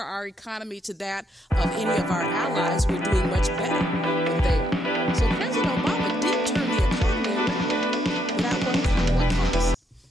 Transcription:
1.52 analog synth pad E3 B3 D4 G4, string section D4 E4 G4 B4, kick, ride
1.64 snare
1.75 ride
1.87 string section D4 E4 G4 B4
1.98 snare, ride
2.10 snare
2.20 string section D4 E4 G4 B4, ride
2.44 ride
2.56 string section D4 E4 G4 B4, ride
2.66 ride
2.79 kick
2.89 snare, ride
3.02 string section D4 E4 G4 B4
3.12 kick, ride
3.25 snare
3.35 string section D4 E4 G4 B4, kick, ride
3.58 ride
3.70 string section D4 E4 G4 B4
3.81 snare, ride
3.93 snare
4.04 string section D4 E4 G4 B4, ride
4.26 ride
4.39 string section D4 E4 G4 B4, kick
4.49 kick, ride
4.72 snare, ride
4.85 string section D4 E4 G4 B4, ride
4.95 ride
5.08 snare
5.18 analog synth pad A3, string section D4 F#4 A4 B4, kick, ride
5.31 snare
5.41 ride
5.54 string section D4 F#4 A4 B4
5.64 snare, ride
5.77 snare
5.87 string section D4 F#4 A4 B4, snare, ride
5.99 snare
6.10 ride
6.22 string section D4 F#4 A4 B4
6.33 ride
6.45 ride
6.55 snare, ride
6.68 string section D4 F#4 A4 B4
6.78 kick, ride
6.91 snare
7.01 string section D4 F#4 A4 B4, kick, ride
7.24 ride
7.37 string section D4 F#4 A4 B4
7.47 snare, ride
7.60 snare
7.70 string section D4 F#4 A4 B4, ride
7.83 ride
7.93 ride
8.05 string section D4 F#4 A4 B4, snare, ride
8.16 ride
8.29 ride
8.39 snare, ride
8.51 string section D4 F#4 A4 B4, snare, ride
8.61 snare, ride
8.74 snare, ride
8.84 detuned saw bass E1, analog synth pad E3 G4, string section D4 E4 G4 B4, kick, ride
8.97 snare
9.07 ride
9.20 string section D4 E4 G4 B4
9.30 snare, ride
9.43 snare
9.53 detuned saw bass E1, string section D4 E4 G4 B4, ride

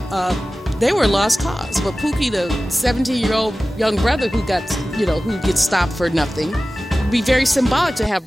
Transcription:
Already playing: upright bass D2, steel-string acoustic guitar D3 A3 D4 F#4 A4, clean electric guitar F#4
0.14 upright bass G2, steel-string acoustic guitar D4 F#4 A4, snare
0.29 upright bass B2, steel-string acoustic guitar D3 A3 D4 F#4 A4, kick, snare, hi-hat pedal
0.51 upright bass D3, steel-string acoustic guitar D4 F#4 A4, snare
0.66 upright bass B2, steel-string acoustic guitar A3 D4 F#4 A4, kick, snare
0.88 upright bass A2, steel-string acoustic guitar D4 F#4 A4, snare
1.03 upright bass G#1, steel-string acoustic guitar D3 A3 D4 F#4 A4, kick, snare, hi-hat pedal
1.23 steel-string acoustic guitar F#4 A4, clean electric guitar A5, muted upright bass stroke, snare
1.28 steel-string acoustic guitar D4
1.38 upright bass A1, steel-string acoustic guitar A2 E3 A3 C#4 E4 A4, clean electric guitar C6, kick, snare
1.60 upright bass D2, steel-string acoustic guitar A3 C#4 E4 A4, clean electric guitar A5, snare
1.75 upright bass F#2, steel-string acoustic guitar A2 E3 A3 C#4 E4 A4, clean electric guitar C6, kick, snare, hi-hat pedal
1.97 upright bass A2, steel-string acoustic guitar A3 C#4 E4 A4, clean electric guitar A5, snare
2.11 upright bass G2, steel-string acoustic guitar A3 C#4 E4 A4, clean electric guitar C6, kick, snare
2.34 upright bass E2, steel-string acoustic guitar A3 C#4 E4 A4, clean electric guitar A5, snare
2.48 upright bass F#1, steel-string acoustic guitar A2 E3 A3 C#4 E4 A4, kick, snare, hi-hat pedal
2.71 steel-string acoustic guitar A3 C#4 E4 A4, muted upright bass stroke, snare
2.79 snare
2.85 upright bass G1, steel-string acoustic guitar G3 D4 G4 B4, kick, snare
3.08 upright bass B1, steel-string acoustic guitar D4 G4 B4, snare
3.22 upright bass E2, steel-string acoustic guitar G3 D4 G4 B4, kick, snare, hi-hat pedal
3.44 upright bass G2, steel-string acoustic guitar D4 G4 B4, snare
3.53 snare
3.58 upright bass E2, steel-string acoustic guitar G3 D4 G4 B4, kick, snare
3.81 upright bass D2, steel-string acoustic guitar G4 B4, snare
3.85 steel-string acoustic guitar D4
3.96 upright bass C#2, steel-string acoustic guitar G3 D4 G4 B4, kick, snare, hi-hat pedal
4.18 steel-string acoustic guitar D4 G4 B4, clean electric guitar A5, muted upright bass stroke, snare
4.33 upright bass D2, steel-string acoustic guitar D3 A3 D4 F#4 A4, clean electric guitar C6, kick, snare
4.55 upright bass G2, steel-string acoustic guitar D4 F#4 A4, clean electric guitar A5, snare
4.70 upright bass B2, steel-string acoustic guitar D3 A3 D4 F#4 A4, clean electric guitar C6, kick, snare, hi-hat pedal
4.92 upright bass D3, steel-string acoustic guitar F#4 A4, clean electric guitar A5, snare
4.96 steel-string acoustic guitar D4
5.07 upright bass B2, steel-string acoustic guitar A3 D4 F#4 A4, clean electric guitar C6, kick, snare
5.29 upright bass A2, steel-string acoustic guitar D4 F#4 A4, clean electric guitar F#5, snare
5.43 upright bass G1, steel-string acoustic guitar D3 A3 D4 F#4 A4, kick, snare, hi-hat pedal
5.65 steel-string acoustic guitar D4 F#4 A4, muted upright bass stroke, snare
5.73 snare
5.80 upright bass A1, steel-string acoustic guitar A2 E3 A3 C#4 E4 A4, kick, snare
6.01 upright bass D2, steel-string acoustic guitar C#4 E4 A4, snare
6.06 steel-string acoustic guitar A3
6.17 upright bass F#2, steel-string acoustic guitar A2 E3 A3 C#4 E4 A4, kick, snare, hi-hat pedal
6.39 upright bass A2, steel-string acoustic guitar A3 C#4 E4 A4, snare
6.53 upright bass G2, steel-string acoustic guitar A3 C#4 E4 A4, clean electric guitar E5, kick, snare
6.75 upright bass E2, steel-string acoustic guitar C#4 E4 A4, clean electric guitar A5, snare
6.80 steel-string acoustic guitar A3
6.91 upright bass C#2, steel-string acoustic guitar A2 E3 A3 C#4 E4 A4, clean electric guitar A5, kick, snare, hi-hat pedal
7.12 steel-string acoustic guitar A3 C#4 E4 A4, muted upright bass stroke, snare
7.21 snare
7.28 upright bass D2, steel-string acoustic guitar D3 A3 D4 F#4 A4, kick, snare, crash
7.50 upright bass G2, steel-string acoustic guitar D4 F#4 A4, snare
7.65 upright bass B2, steel-string acoustic guitar D3 A3 D4 F#4 A4, kick, snare, hi-hat pedal
7.87 steel-string acoustic guitar D4 F#4 A4, clean electric guitar F#5, snare
7.96 snare
8.01 upright bass B2, steel-string acoustic guitar A3 D4, clean electric guitar F#5, kick, snare

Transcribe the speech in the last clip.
uh, they were a lost cause, but Pookie, the 17 year old young brother who got you know who gets stopped for nothing, would be very symbolic to have